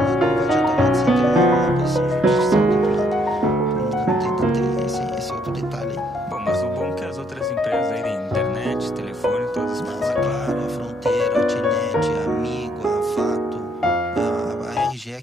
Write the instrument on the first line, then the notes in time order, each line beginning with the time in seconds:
upright piano
Already playing: A#1 C#4
0.09 F#4
0.21 F4 A#4
0.37 C#5
0.49 D#4 F#5
0.64 A#5
0.78 B1 C#4
0.93 F#4
1.07 B3 B4
1.23 D5
1.36 F3 F#5
1.52 B5
1.67 C#2
1.81 D#4
1.96 B4
2.11 D#5
2.24 F#3 B4
2.39 B5
2.52 D#2 G#3
2.68 F#4
2.83 A#4
2.98 D#5
3.12 F#5
3.27 A#5
3.43 D2 A3
3.60 A4
3.76 C5
3.93 F#5
4.07 F#3 A5
4.25 C6
4.39 C#2 A#3
4.60 F#4
4.76 C#5
4.94 F#5
5.11 C#5
5.30 C#6
5.46 C#2
5.63 F4
5.81 C#5
5.97 G#5
6.15 F5
6.32 C#6
6.46 F#2 D#5
6.80 C#4 A#4
7.40 C#5
7.57 D#5
7.72 C#4 A#4 F5
8.03 D#5
8.31 B1 C#5
8.65 B3 D#4 G#4
9.24 B4
9.56 B3 D#4 G#4
10.01 D#5
10.15 C#2 C#5
10.47 B3 D4 F4
11.06 B4
11.20 C#5
11.35 B3 D4 F4 D5
11.64 C#5
11.94 D#2 A#4
12.26 A#3 D#4 F#4
12.84 G#4
13.17 A#3 D#4 F#4
13.83 F2 F5
14.16 A#3 D4 G#4
14.77 G#5